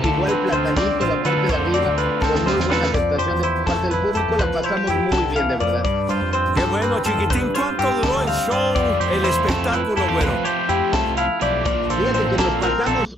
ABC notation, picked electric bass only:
X:1
M:6/8
L:1/16
Q:3/8=83
K:Flyd
V:1 name="Picked electric bass" clef=bass
D,,2 z2 D,,2 D,, z A,,, z D, D, | F,,3 D,,2 z2 D,,2 E,,3 | F,,2 F,, E,,3 F,,2 F,, z F,, E,,- | E,, z3 F,, z C,, C,,2 z F,,2 |
G,,2 G,, F,,3 G,,2 G,, z G,, F,,- | F,, z3 G,, z D,, D,,2 z G,,2 | F,,2 F,, E,,3 F,,2 F,, z F,, E,,- | E,, z3 F,, z C,, C,,2 z B,,,2 |
_B,,,2 B,,, A,,,3 B,,,2 B,,, z B,,, =B,,, |]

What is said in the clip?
igual platanito, la parte de arriba, con muy buena aceptación de parte del público. La pasamos muy bien, de verdad. Qué bueno, chiquitín. ¿Cuánto duró el show, el espectáculo, güero? Fíjate que nos pasamos